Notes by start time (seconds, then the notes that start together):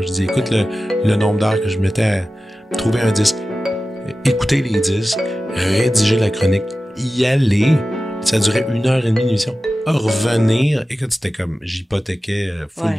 Already playing: F#3 A3 C#4 F#4 A4
0.26 F#3 A3 C#4 A4 C#5
0.57 F#3 A3 C#4 F#4
0.90 B4
1.04 F#3 A3 C#4 A4
1.21 A4
1.51 A4
2.71 F#3 A3 C#4 F#4
3.02 F#3 B3 E4 A4
3.49 F#3 B3 E4 A4
3.65 C#5
4.27 B4
4.74 A4
5.12 F#3 E5
5.17 B3 E4 B4 C#5
5.47 F#3 B3 E4 A4
5.73 C#5
5.80 B4
5.94 F#3 B3 E4 A4
6.10 A4
6.41 B4
7.61 F#3 B3 E4 A4
7.91 F#3 A3 C#4 A4
8.39 F#3 A3 C#4 A4
8.55 C#5
9.16 B4
9.64 A4
10.06 F#3 A3 C#4 D#4 C#5
10.36 F#3 A3 C#4 A4